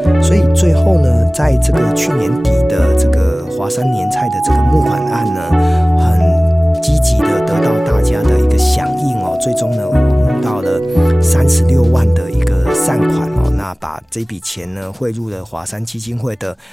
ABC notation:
X:1
M:4/4
L:1/16
Q:"Swing 16ths" 1/4=88
K:Emix
V:1 name="Vibraphone"
c3 d e8 z2 c2- | c2 B2 B2 f2 g2 g6 | f4 e8 c2 B2- | B2 f4 e2 ^d4 z2 B2- |
B12 z4 |]
V:2 name="Synth keys"
[E,DFGA]8 z2 [E,DFA]2 [E,DFA]4 | [C,B,^DF]8 z2 [C,B,DF]2 [C,B,DF]4 | [E,DFA]8 z2 [E,DFA]2 [E,DFGA]4 | [C,B,^DF]8 z2 [C,B,DF]2 [C,B,DF]4 |
[E,DFGA]8 z2 [E,DFA]2 [E,DFA]4 |]
V:3 name="Fingered electric bass" clef=bass
E,,6- E,, z B,,,2 z4 B,,, z | C,,3 z6 z C,,2 z4 | E,,6- E,, z B,,,2 z4 B,,, z | C,,3 z6 z C,,2 z4 |
E,,6- E,, z B,,,2 z4 B,,, z |]